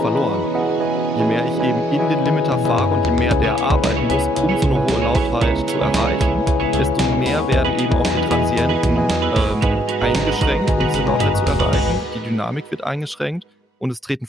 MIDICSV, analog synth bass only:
0, 0, Header, 1, 2, 480
1, 0, Start_track
1, 0, Key_signature, 5, "minor"
1, 0, Tempo, 526316
1, 1101, Time_signature, 4, 2, 24, 8
1, 12815, End_track
2, 0, Start_track
2, 0, Title_t, "Analog synth bass"
2, 0, Program_c, 0, 38
2, 3020, Note_on_c, 0, 37, 116
2, 3193, Note_off_c, 0, 37, 0
2, 3377, Note_on_c, 0, 37, 101
2, 3465, Note_off_c, 0, 37, 0
2, 3499, Note_on_c, 0, 37, 105
2, 3672, Note_off_c, 0, 37, 0
2, 3741, Note_on_c, 0, 37, 106
2, 3914, Note_off_c, 0, 37, 0
2, 3984, Note_on_c, 0, 37, 104
2, 4156, Note_off_c, 0, 37, 0
2, 4218, Note_on_c, 0, 37, 99
2, 4392, Note_off_c, 0, 37, 0
2, 4462, Note_on_c, 0, 37, 110
2, 4699, Note_on_c, 0, 35, 88
2, 4713, Note_off_c, 0, 37, 0
2, 4872, Note_off_c, 0, 35, 0
2, 4940, Note_on_c, 0, 37, 119
2, 5113, Note_off_c, 0, 37, 0
2, 5300, Note_on_c, 0, 37, 96
2, 5387, Note_off_c, 0, 37, 0
2, 5418, Note_on_c, 0, 37, 100
2, 5591, Note_off_c, 0, 37, 0
2, 5662, Note_on_c, 0, 37, 99
2, 5834, Note_off_c, 0, 37, 0
2, 5903, Note_on_c, 0, 37, 111
2, 6075, Note_off_c, 0, 37, 0
2, 6141, Note_on_c, 0, 37, 100
2, 6314, Note_off_c, 0, 37, 0
2, 6380, Note_on_c, 0, 37, 100
2, 6553, Note_off_c, 0, 37, 0
2, 6621, Note_on_c, 0, 39, 83
2, 6793, Note_off_c, 0, 39, 0
2, 6861, Note_on_c, 0, 40, 110
2, 7034, Note_off_c, 0, 40, 0
2, 7219, Note_on_c, 0, 40, 107
2, 7306, Note_off_c, 0, 40, 0
2, 7342, Note_on_c, 0, 40, 100
2, 7514, Note_off_c, 0, 40, 0
2, 7579, Note_on_c, 0, 40, 94
2, 7752, Note_off_c, 0, 40, 0
2, 7821, Note_on_c, 0, 40, 104
2, 7993, Note_off_c, 0, 40, 0
2, 8057, Note_on_c, 0, 40, 105
2, 8231, Note_off_c, 0, 40, 0
2, 8300, Note_on_c, 0, 40, 108
2, 8473, Note_off_c, 0, 40, 0
2, 8540, Note_on_c, 0, 30, 80
2, 8713, Note_off_c, 0, 30, 0
2, 8777, Note_on_c, 0, 32, 118
2, 8951, Note_off_c, 0, 32, 0
2, 9135, Note_on_c, 0, 32, 101
2, 9223, Note_off_c, 0, 32, 0
2, 9257, Note_on_c, 0, 32, 99
2, 9431, Note_off_c, 0, 32, 0
2, 9499, Note_on_c, 0, 32, 107
2, 9672, Note_off_c, 0, 32, 0
2, 9739, Note_on_c, 0, 32, 110
2, 9912, Note_off_c, 0, 32, 0
2, 9978, Note_on_c, 0, 32, 95
2, 10152, Note_off_c, 0, 32, 0
2, 10216, Note_on_c, 0, 32, 106
2, 10391, Note_off_c, 0, 32, 0
2, 10454, Note_on_c, 0, 30, 89
2, 10629, Note_off_c, 0, 30, 0
2, 10701, Note_on_c, 0, 32, 106
2, 10924, Note_off_c, 0, 32, 0
2, 12815, End_track
0, 0, End_of_file